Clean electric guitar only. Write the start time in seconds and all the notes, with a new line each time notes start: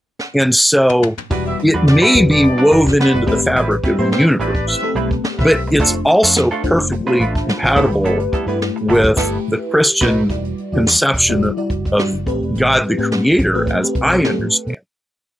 1.31 G3 D4 F#4 B4
1.46 muted clean electric guitar stroke
1.59 muted clean electric guitar stroke
1.74 G3 D4 F#4 B4
1.87 muted clean electric guitar stroke
2.02 G3 D4 F#4 B4
2.30 muted clean electric guitar stroke
2.43 muted clean electric guitar stroke
2.58 G3 D4 F#4 D5
2.71 G3 D4 F#4 D5
2.86 muted clean electric guitar stroke
3.14 muted clean electric guitar stroke
3.27 G3 C4 E4 B4
3.43 muted clean electric guitar stroke
3.55 G3 C4 E4 B4
3.71 muted clean electric guitar stroke
3.83 G3 C4 E4 B4
3.99 G3 C4 E4 C5
4.12 muted clean electric guitar stroke
4.27 muted clean electric guitar stroke
4.40 G3 C4 E4 B4
4.55 muted clean electric guitar stroke
4.83 muted clean electric guitar stroke
4.96 G3 C4 E4 B4
5.11 muted clean electric guitar stroke
5.24 muted clean electric guitar stroke
5.39 muted clean electric guitar stroke
5.67 muted clean electric guitar stroke
5.80 A3 D4 F4 A4
5.95 muted clean electric guitar stroke
6.08 muted clean electric guitar stroke
6.23 A3 D4 F4 A4
6.36 muted clean electric guitar stroke
6.51 A3 D4 F4 A4
6.79 muted clean electric guitar stroke
6.92 muted clean electric guitar stroke
7.07 A3 D4 F4 B4
7.20 A3 D4 F4 B4
7.35 muted clean electric guitar stroke
7.63 muted clean electric guitar stroke
7.76 G3 B3 E4 A4
7.92 muted clean electric guitar stroke
8.04 G3 B3 E4 A4
8.20 muted clean electric guitar stroke
8.32 G3 B3 E4 A4
8.48 G3 B3 E4 B4
8.61 muted clean electric guitar stroke
8.76 muted clean electric guitar stroke
8.89 G3 B3 E4 A4
9.04 muted clean electric guitar stroke
9.17 G3 B3 E4 A4
10.01 F#3 B3 D#4 B4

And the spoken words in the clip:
And so it may be woven into the fabric of the universe, but it's also perfectly compatible with the Christian conception of God the Creator as I understand it.